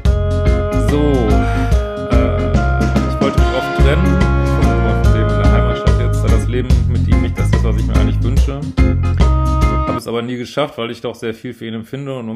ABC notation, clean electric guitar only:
X:1
M:4/4
L:1/16
Q:"Swing 16ths" 1/4=72
K:Db
V:1 name="Clean electric guitar"
z2 [CFA] [CFA] z2 [CFA] [CFA] z2 [CFA] [CFA] z2 [CFA] z | z2 [DFA] [DFA] z2 [DFA] z3 [DFA] [DFA] z2 [DFA] z | z2 [CFA] [CFA] z2 [CFA] z3 [CFA] [CFA] z2 [CFA] [CFA] |]